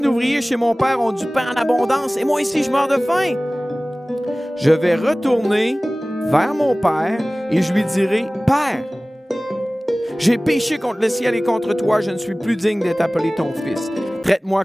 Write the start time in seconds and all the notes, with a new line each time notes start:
Already playing: G2 C4
0.04 A#3
0.24 E3
0.62 E4
0.79 C3 G4
1.20 D#4
1.37 E3
1.78 G4
1.95 G2 G3
2.54 E3 C4
2.96 B3
3.13 G2 D3
3.52 D3
3.69 D3
4.08 B3
4.26 G2 D4
4.65 B3
4.84 A2
5.25 G2
5.44 F2 G4
5.83 D#4
6.01 F3 A3
6.41 G4
6.60 C3 D#4
6.99 A3
7.18 F3 C4
7.56 C4
7.76 C3 G3
8.35 G3
8.73 C4
8.92 C3
9.31 C4 C5
9.50 G3
9.88 E4 A#4
10.08 G2 D3 B3 F4 G4
10.48 B3 A#4
10.66 D3 G4
11.07 B3
11.24 D3 F4
11.65 B3
11.83 D3
12.40 C3 E4
12.81 C5
13.00 G3
13.19 A4
13.38 C4 E4
13.56 C3 D4
13.76 E4
13.96 G3 C4
14.15 G3